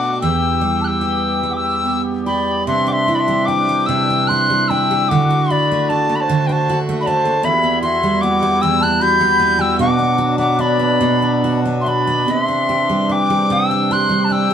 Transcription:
Already playing: accordion B2 A3 D4, steel-string acoustic guitar B2 A3 D4 F#4, flute F#5, tin whistle D6
0.19 steel-string acoustic guitar E2 G4, accordion E3 B3, flute G5, tin whistle E6
0.24 accordion G4
0.61 steel-string acoustic guitar G3
0.81 flute G5 A5, tin whistle F#6
0.87 tin whistle E6
1.01 steel-string acoustic guitar G4
1.43 steel-string acoustic guitar G3
1.51 flute F#5 G5, tin whistle D6
1.57 tin whistle E6
1.85 steel-string acoustic guitar B3
2.25 steel-string acoustic guitar G4, flute D5, tin whistle B5
2.66 steel-string acoustic guitar C3, accordion E3 C4 D4, flute E5, tin whistle C6
2.87 steel-string acoustic guitar D4, flute F#5, tin whistle D6
2.92 flute E5, tin whistle C6
3.08 steel-string acoustic guitar E4
3.15 flute D5, tin whistle B5 C6
3.20 flute E5
3.28 steel-string acoustic guitar G3
3.45 steel-string acoustic guitar D4, flute G5, tin whistle D6
3.69 steel-string acoustic guitar G3
3.86 steel-string acoustic guitar C3, flute G5, tin whistle E6
4.10 steel-string acoustic guitar D4
4.27 steel-string acoustic guitar E4, flute C6, tin whistle F#6
4.50 steel-string acoustic guitar G3
4.68 steel-string acoustic guitar D4, flute G5, tin whistle E6
4.91 steel-string acoustic guitar G3
5.08 accordion D3 A3 F#4, steel-string acoustic guitar D3, flute F#5, tin whistle D6
5.30 steel-string acoustic guitar D4
5.50 steel-string acoustic guitar F#4, flute D5, tin whistle B5
5.72 steel-string acoustic guitar A3
5.89 steel-string acoustic guitar D4, flute D5, tin whistle A5
6.09 steel-string acoustic guitar A3
6.15 flute D5, tin whistle B5
6.20 flute C5, tin whistle A5
6.30 steel-string acoustic guitar D3
6.47 steel-string acoustic guitar D4, flute B4, tin whistle G5
6.52 flute C5, tin whistle A5
6.69 steel-string acoustic guitar F#4
6.89 steel-string acoustic guitar A3
7.01 flute D5, tin whistle B5
7.06 steel-string acoustic guitar D4, flute C5, tin whistle A5
7.25 steel-string acoustic guitar A3
7.43 steel-string acoustic guitar E2, accordion G3 E4, flute E5, tin whistle B5
7.63 steel-string acoustic guitar B3
7.82 steel-string acoustic guitar F#4, flute E5, tin whistle C6
8.03 steel-string acoustic guitar G3
8.21 steel-string acoustic guitar B3, flute F#5, tin whistle D6
8.43 steel-string acoustic guitar G3
8.61 steel-string acoustic guitar E2, flute G5, tin whistle E6
8.81 steel-string acoustic guitar B3, flute A5, tin whistle F#6
9.01 steel-string acoustic guitar F#4, flute B5, tin whistle G6
9.21 steel-string acoustic guitar G3
9.40 steel-string acoustic guitar B3
9.59 steel-string acoustic guitar G3, flute G5, tin whistle E6
9.79 accordion B2 F#3 D4, steel-string acoustic guitar B2, flute F#5, tin whistle D6
9.99 steel-string acoustic guitar D4
10.18 steel-string acoustic guitar F#4
10.38 steel-string acoustic guitar B3, flute F#5, tin whistle D6
10.59 steel-string acoustic guitar D4, flute D5, tin whistle B5
10.79 steel-string acoustic guitar B3
11.01 steel-string acoustic guitar B2
11.22 steel-string acoustic guitar D4
11.44 steel-string acoustic guitar F#4
11.66 steel-string acoustic guitar B3
11.81 flute E5, tin whistle C6
11.86 steel-string acoustic guitar D4, flute D5, tin whistle B5
12.07 steel-string acoustic guitar B3
12.28 steel-string acoustic guitar C3, accordion E3 C4 D4, flute E5, tin whistle C6
12.48 steel-string acoustic guitar D4
12.69 steel-string acoustic guitar G4
12.89 steel-string acoustic guitar G3
13.09 steel-string acoustic guitar D4, flute G5, tin whistle D6
13.30 steel-string acoustic guitar G3
13.50 steel-string acoustic guitar C3, flute G5, tin whistle E6
13.71 steel-string acoustic guitar D4
13.91 steel-string acoustic guitar G4, flute C6, tin whistle F#6
14.09 steel-string acoustic guitar G3
14.24 flute A5, tin whistle F#6
14.30 steel-string acoustic guitar D4, flute G5, tin whistle E6
14.51 steel-string acoustic guitar G3

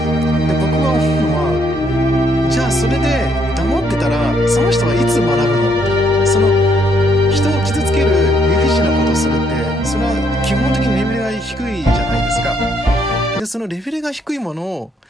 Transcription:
Already playing: double bass section D#2, cello section D#3, french horn section A#3, viola section G4, violin section D#5 G5
0.38 french horn section D#4
0.87 french horn section D#4
1.37 french horn section F4
1.75 french horn section D#4
1.86 double bass section C2, cello section C3, french horn section E4, violin section E5 G5
2.61 french horn section F4
2.86 french horn section E4
3.58 french horn section E4
3.84 double bass section A#1, cello section A#2, french horn section D4, viola section A#4, violin section D5
4.34 french horn section A#4
4.83 french horn section F4
5.82 double bass section G1, cello section G2, french horn section G4, violin section G5
6.82 french horn section G4
7.32 french horn section D4
7.80 double bass section D#2, cello section D#2, french horn section G4, viola section A#4, violin section D#5
8.82 french horn section D#4
9.58 french horn section A#3
9.82 double bass section C2, cello section C2, french horn section D4, viola section C5, violin section E5 G5
10.35 french horn section C4
11.86 double bass section A#1, cello section A#2, french horn section F3 D4, violin section D4 F4 F5, taiko, impact
12.11 double bass section A#1, cello section A#2, violin section A#3 D4
12.35 double bass section A#1, cello section A#2, violin section A#3
12.60 double bass section A#1, cello section A#2, violin section A#3 D4
12.85 double bass section A#1, cello section A#2, violin section D4 F4 D5, viola section G4, taiko
13.10 double bass section A#1, cello section A#2, violin section A#3 D4
13.36 double bass section A#1, cello section A#2, violin section A#3

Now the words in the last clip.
で僕が思うのはじゃあそれで黙ってたらその人はいつ学ぶのって。その人を傷つける理不尽なことをするってそれは基本的にレベルが低いじゃないですか。でそのレベルが低いものを